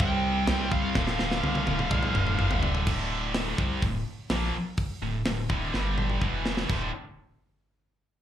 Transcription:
Already playing: C3 G3 C4
0.00 C2 C3 G3 C4 G5, kick, china
0.47 C2 C3 G3 C4, snare, china
0.72 C2 F5, kick
0.95 D1 D2 A2 D3, kick, snare
1.07 snare
1.19 D1, snare
1.31 snare
1.43 C2, high tom
1.55 high tom
1.66 D1 D2 A2 D3, high tom
1.79 mid tom
1.91 C2 D2 A2 D3, kick, mid tom
2.03 mid tom
2.15 D1, mid tom
2.27 mid tom
2.38 G1 D2 A2 D3, mid tom
2.51 floor tom
2.62 D1, floor tom
2.75 floor tom
2.87 D1 D2 A2 D3, kick, crash
3.34 snare, open hi-hat
3.58 C2 C3 G3 C4, kick
3.82 D1 D2 A2, kick, open hi-hat
4.30 A#1 A#2 F3 A#3, snare, open hi-hat
4.77 kick, open hi-hat
5.02 D1 D2 A2
5.26 D1 D2 A2, snare, open hi-hat
5.49 D1 D2 A2 D3, kick
5.74 G1 G2 D3 G3, snare
5.98 mid tom
6.10 mid tom
6.22 E1 E2 B2 E3, kick
6.46 snare
6.57 snare
6.69 D1 D2 A2 D3, kick, crash

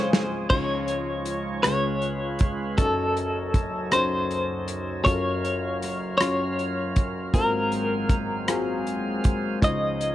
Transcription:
Already playing: C#2 C#3 F3 G#3 C4 C#4 F4 G#4 C5 C#5
0.13 snare
0.49 C#2 C#3 F3 C#4 D#4 F4 C#5 C6, kick, crash
0.88 closed hi-hat
1.25 closed hi-hat
1.63 C#2 C#3 G#3 C#4 F4 G#4 B4 C#5, cross-stick, closed hi-hat
2.02 closed hi-hat
2.39 kick, closed hi-hat
2.77 F#1 F#2 F#3 C#4 D#4 F#4 A4, kick, closed hi-hat
3.17 closed hi-hat
3.54 kick, cross-stick, closed hi-hat
3.91 C#4 D#4 F#4 C5, cross-stick, closed hi-hat
4.31 closed hi-hat
4.68 closed hi-hat
5.05 F#1 F#2 C#4 F4 F#4 A4 A#4 C#5 F5, kick, closed hi-hat
5.13 A#4
5.45 closed hi-hat
5.82 cross-stick, closed hi-hat
6.18 C#4 F4 F#4 C#5 C6, cross-stick, closed hi-hat
6.59 closed hi-hat
6.96 kick, closed hi-hat
7.34 G#1 G#2 A#3 C4 F4 F#4 G#4 A#4, kick, closed hi-hat
7.72 closed hi-hat
8.09 kick, cross-stick, closed hi-hat
8.48 C4 F4 F#4 G#4, cross-stick, closed hi-hat
8.87 closed hi-hat
9.24 kick, closed hi-hat
9.61 C#2 C#3 F3 C#4 D#4 F4 C5 D#5, kick, closed hi-hat
10.01 closed hi-hat

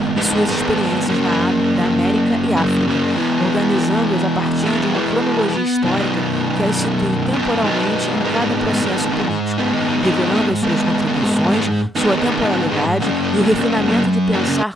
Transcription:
Already playing: G#2 D#3 G#3 B3 D#4
0.18 G#2 D#3 G#3 B3 D#4
0.48 G#2 D#3 G#3 B3 D#4
1.07 F#2 C#3 F#3 A#3 C#4
2.56 F#2 C#3 F#3 A#3 C#4
2.87 F#2 C#3 F#3 A#3 C#4
3.15 E3 G#3 B3 E4
4.64 E3 G#3 B3 E4
4.94 E3 G#3 B3 E4
5.83 B2 D#3 F#3 B3 D#4
7.33 B2 D#3 F#3 B3 D#4
7.63 B2 D#3 F#3 B3 D#4
8.23 G#2 D#3 G#3 B3 D#4
8.68 G#3 B3 D#4
8.82 G#2 D#3 G#3 B3 D#4
9.11 D#3 G#3 B3 D#4
9.27 muted distorted electric guitar stroke
9.58 G#3 B3 D#4
9.72 D#3 G#3 B3 D#4
9.88 G#3 B3 D#4
10.02 G#2 D#3 G#3 B3 D#4
10.33 D#3 G#3 B3 D#4
10.48 muted distorted electric guitar stroke
10.63 G#2 D#3 G#3 B3 D#4
11.07 G#3 B3 D#4
11.22 G#2 D#3 G#3 B3 D#4
11.53 D#3 G#3 B3 D#4
11.69 muted distorted electric guitar stroke
11.96 G#3 B3 D#4
12.10 D#3 G#3 B3 D#4
12.26 G#3 B3 D#4
12.41 G#2 D#3 G#3 B3 D#4
12.71 D#3 G#3 B3 D#4
12.86 muted distorted electric guitar stroke
13.01 F#2 C#3 F#3 A#3 C#4
13.43 F#3 A#3 C#4
13.59 F#2 C#3 F#3 A#3 C#4
13.88 C#3 F#3 A#3 C#4
14.05 muted distorted electric guitar stroke
14.33 F#3 A#3 C#4
14.48 C#3 F#3 A#3 C#4

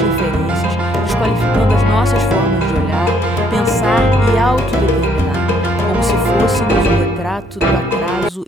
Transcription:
Already playing: C2 E3 E4 E5
0.03 high conga, low agogo
0.18 G3 G4 A#4, high conga, low agogo, claves
0.33 F2, high conga, low timbale
0.49 F3 F4 F5, high conga
0.64 G#3 G#4 C5, high conga, low agogo, claves
0.79 F3 F4 F5, high conga
0.94 G#3, high conga, low timbale, low agogo
1.09 A#1 C#3 F3 G#3 A#3 G#4 A#4, high conga, low agogo
1.24 high conga, low conga, low agogo, claves
1.40 F3 G#3 C4 F4 F5, high conga, low conga
1.54 G1 G#3 G#4 A#4, high conga, low timbale, low agogo
1.70 F3 A#3 C#4, high conga, low agogo, claves
1.85 F3 F4 F5, high conga
2.01 F3 A#3 C#4, high conga
2.15 A#3 A#4 C#5, high conga, low timbale, low agogo, claves
2.30 C2 E3 E4 E5, high conga
2.45 high conga, low agogo
2.61 G3 G4 A#4, high conga, low agogo, claves
2.76 F2, high conga, low timbale
2.92 F3 F4 F5, high conga
3.06 G#3 G#4 C5, cowbell, low agogo, claves
3.22 F3 F4 F5, cowbell, high conga
3.36 G#3, cowbell, high conga, low timbale, low agogo
3.52 A#1 C#3 F3 G#3 A#3 G#4 A#4, high conga, low agogo
3.67 cowbell, high conga, low conga, low agogo, claves
3.83 F3 G#3 C4 F4 F5, high conga
3.97 G1 G#3 G#4 A#4, cowbell, high conga, low timbale, low agogo
4.12 C#3 F3 A#3, high conga, low agogo, claves
4.27 F3 F4 F5, cowbell, high conga
4.44 A#2 C#3 F3, high conga
4.58 A#3 A#4 C#5, cowbell, high conga, low timbale, low agogo, claves
4.73 C2 E3 E4 E5, cowbell, high conga
4.88 cowbell, high conga, low agogo
5.02 G3 G4 A#4, high conga, low agogo, claves
5.18 F2, cowbell, high conga, low timbale
5.34 F3 F4 F5, cowbell, high conga
5.48 G#3 G#4 C5, cowbell, high conga, low agogo, claves
5.63 F3 F4 F5, cowbell, high conga
5.79 G#3, cowbell, high conga, low timbale, low agogo
5.94 A#1 C#3 F3 G#3 A#3 G#4 A#4, high conga, low agogo
6.09 cowbell, high conga, low conga, low agogo, claves
6.24 F3 G#3 C4 F4 F5, high conga
6.40 G1 G#3 G#4 A#4, cowbell, high conga, low timbale, low agogo
6.54 C#3 F3 A#3, high conga, low agogo, claves
6.69 G1 C#3 F3 G3 C#4 F4 G4, cowbell, low conga, high timbale, claves
6.85 G1 C#3 F3 G3 C#4 F4 G4, cowbell, low conga, high timbale, claves
7.61 C2 C3 E3 G3 C4 E4 G4, cowbell, low conga, high timbale, claves
7.91 G#3 G#4 C5, cowbell, high conga, low agogo, claves
8.08 F3 F4 F5, cowbell, high conga
8.21 G#3, cowbell, high conga, low timbale, low agogo

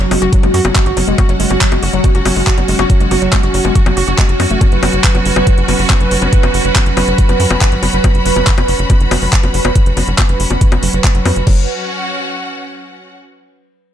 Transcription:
Already playing: F#3 C#4 F#4 F#5
0.00 F#1 F#3, closed hi-hat
0.11 F#1 G#3, open hi-hat, high bongo
0.22 F#1 F#4, closed hi-hat
0.33 F#3, kick, closed hi-hat
0.43 F#1 G#3, closed hi-hat, high bongo
0.54 F#2 F#4, open hi-hat
0.65 F#1 F#3, closed hi-hat, high bongo
0.75 G#3, kick, clap, closed hi-hat
0.86 G#1 F#4, closed hi-hat
0.97 F#1 F#3, open hi-hat, high bongo
1.08 F#1 G#3, closed hi-hat
1.18 F#4, kick, closed hi-hat, high bongo
1.29 F#1 F#3, closed hi-hat
1.40 F#1 G#3, open hi-hat
1.50 F#1 F#4, closed hi-hat, high bongo
1.61 F#3, kick, clap, closed hi-hat
1.72 F#1 G#3, closed hi-hat, high bongo
1.83 F#1 F#4, open hi-hat
1.93 F#1 F#3, closed hi-hat
2.04 G#3, kick, closed hi-hat, high bongo
2.15 F#1 F#4, closed hi-hat
2.25 F#1 F#3, open hi-hat, high bongo
2.36 F#1 G#3, open hi-hat
2.47 F#4, kick, clap, closed hi-hat
2.58 F#1 F#3, closed hi-hat, high bongo
2.68 F#1 G#3, open hi-hat
2.79 F#1 F#4, high bongo
2.90 F#3, kick, closed hi-hat
3.00 F#1 G#3, closed hi-hat
3.11 F#1 F#4, open hi-hat, high bongo
3.22 F#1 F#3, closed hi-hat
3.33 G#3, kick, clap, closed hi-hat, high bongo
3.43 F#1 F#4, closed hi-hat
3.54 F#1 F#3, open hi-hat
3.65 F#1 G#3, high bongo
3.75 F#4, kick, closed hi-hat
3.86 F#1 F#3, closed hi-hat, high bongo
3.97 F#1 F#4, open hi-hat
4.08 F#1 F#4, closed hi-hat
4.18 G#3, kick, clap, closed hi-hat, high bongo
4.29 F#1, closed hi-hat
4.40 F#2 F#4, open hi-hat, high bongo
4.50 F#1 A3, closed hi-hat
4.61 B4, kick, closed hi-hat, high bongo
4.72 F#1, closed hi-hat
4.83 F#1, open hi-hat, high bongo
4.93 F#1, closed hi-hat
5.04 B5, kick, clap, closed hi-hat
5.15 F#1, closed hi-hat, high bongo
5.25 F#1, open hi-hat
5.36 F#1, closed hi-hat, high bongo
5.47 kick, closed hi-hat
5.58 F#1, closed hi-hat
5.68 F#1, open hi-hat, high bongo
5.79 F#1, open hi-hat
5.90 kick, clap, closed hi-hat, high bongo
6.01 F#1, closed hi-hat
6.11 F#1, open hi-hat
6.22 F#1, closed hi-hat, high bongo
6.33 kick, closed hi-hat
6.43 F#1, closed hi-hat, high bongo
6.54 F#1, open hi-hat
6.65 F#1, closed hi-hat
6.76 kick, clap, closed hi-hat, high bongo
6.86 F#1, closed hi-hat
6.97 F#1, open hi-hat, high bongo
7.08 F#1, closed hi-hat
7.18 kick, closed hi-hat
7.29 F#1, closed hi-hat, high bongo
7.40 F#2, open hi-hat
7.50 F#1, high bongo
7.61 kick, clap, closed hi-hat
7.72 G#1, closed hi-hat
7.83 F#1, open hi-hat, high bongo
7.93 F#1, closed hi-hat
8.04 kick, closed hi-hat, high bongo
8.15 F#1, closed hi-hat
8.26 F#1, open hi-hat
8.36 F#1, closed hi-hat, high bongo
8.47 kick, clap, closed hi-hat
8.58 F#1, closed hi-hat, high bongo
8.68 F#1, open hi-hat
8.79 F#1, closed hi-hat
8.90 kick, closed hi-hat, high bongo
9.01 F#1, closed hi-hat
9.11 F#1, open hi-hat, high bongo
9.22 F#1, open hi-hat
9.33 kick, clap, closed hi-hat
9.43 F#1, closed hi-hat, high bongo
9.54 F#1, open hi-hat
9.65 F#1, closed hi-hat, high bongo
9.76 kick, closed hi-hat
9.86 F#1, closed hi-hat
9.97 F#1, open hi-hat, high bongo
10.08 F#1, closed hi-hat
10.18 kick, clap, closed hi-hat, high bongo
10.29 F#1, closed hi-hat
10.40 F#1, open hi-hat
10.51 F#1, closed hi-hat, high bongo
10.61 kick, closed hi-hat
10.72 F#1, closed hi-hat, high bongo
10.83 F#1, open hi-hat
10.93 F#1, closed hi-hat
11.04 kick, clap, closed hi-hat, high bongo
11.15 F#1, closed hi-hat
11.26 F#2, open hi-hat, high bongo
11.36 F#1, closed hi-hat
11.47 F#1 F#3 C#4, kick, crash
11.53 F#4
11.60 F#5

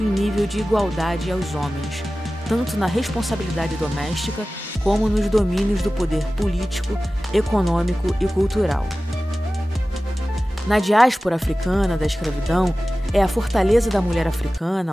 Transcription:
Already playing: A#1 F3 A#3 D4 F4 A4 D5, riser
0.17 closed hi-hat
0.28 F5
0.38 snare, closed hi-hat
0.59 A5, snare, closed hi-hat
0.77 A#1 F3 A#3 D4 F4 A4 D5 A5, closed hi-hat
0.81 A4
0.91 snare
1.00 closed hi-hat
1.21 snare, closed hi-hat
1.40 D#2 D#3 A#3 D4 D#4 G4 D5 G5, snare, closed hi-hat
1.63 snare, closed hi-hat
1.84 G5, snare, closed hi-hat
2.04 G5, snare, closed hi-hat
2.25 snare, closed hi-hat
2.44 D#2 D#3 A#3 D4 D#4 G4 A#4 D5 D#5, snare, closed hi-hat
2.67 snare, closed hi-hat
2.78 G5
2.88 snare, closed hi-hat
3.07 C2 F3 A#3 C4 F4 G4 C5, snare, closed hi-hat
3.20 snare
3.29 snare, closed hi-hat
3.41 snare
3.50 snare, closed hi-hat
3.61 A5, snare
3.71 snare, closed hi-hat
3.82 snare
3.92 C6, snare, closed hi-hat, reverse cymbal
4.03 snare
4.13 C2 A#3 C4 F4 G4 C5 A#5, snare, closed hi-hat
4.24 snare
4.75 F1 C4 E4 F4 A4 E5, kick, closed hi-hat, crash
4.96 closed hi-hat
5.07 kick
5.17 E5, closed hi-hat
5.38 E5, kick, closed hi-hat
5.59 clap, closed hi-hat
5.79 F1 C4 E4 F4 A4 C5 E5, closed hi-hat
6.00 closed hi-hat
6.12 E5
6.21 closed hi-hat
6.42 A#1 A#3 D4 F4 A4 D5, kick, closed hi-hat
6.63 closed hi-hat
6.84 closed hi-hat
6.95 F5
7.04 kick, closed hi-hat
7.25 A5, clap, closed hi-hat
7.46 A#1 A#3 D4 F4 A4 D5 A5, closed hi-hat
7.67 closed hi-hat
7.88 closed hi-hat
8.09 D#2 A#3 D4 D#4 G4 D5 G5, kick, closed hi-hat
8.29 closed hi-hat
8.41 kick
8.50 G5, closed hi-hat
8.71 G5, kick, closed hi-hat
8.92 clap, closed hi-hat
9.13 D#2 A#3 D4 D#4 G4 D5 D#5 D6, closed hi-hat
9.34 closed hi-hat
9.45 G5
9.54 closed hi-hat
9.75 C2 A#3 C4 F4 G4 C5, kick, closed hi-hat
9.96 closed hi-hat
10.17 closed hi-hat
10.28 A5
10.38 kick, closed hi-hat
10.59 C6, clap, closed hi-hat
10.79 A#5, closed hi-hat
11.00 closed hi-hat
11.21 closed hi-hat
11.42 F1 C4 E4 F4 A4 E5, kick, closed hi-hat
11.63 closed hi-hat
11.74 kick
11.83 E5, closed hi-hat
12.05 E5, kick, closed hi-hat
12.25 clap, closed hi-hat
12.46 F1 C4 E4 F4 A4 C5 E5, closed hi-hat
12.67 closed hi-hat
12.78 E5
12.88 closed hi-hat
13.09 A#1 A#3 D4 F4 A4 D5, kick, closed hi-hat
13.30 closed hi-hat
13.50 closed hi-hat
13.62 F5
13.71 kick, closed hi-hat
13.92 A5, clap, closed hi-hat
14.13 A#1 A#3 D4 F4 A4 D5 A5, closed hi-hat
14.34 closed hi-hat
14.55 closed hi-hat

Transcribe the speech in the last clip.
em nível de igualdade aos homens, tanto na responsabilidade doméstica como nos domínios do poder político, econômico e cultural. Na diáspora africana da escravidão, é a fortaleza da mulher africana,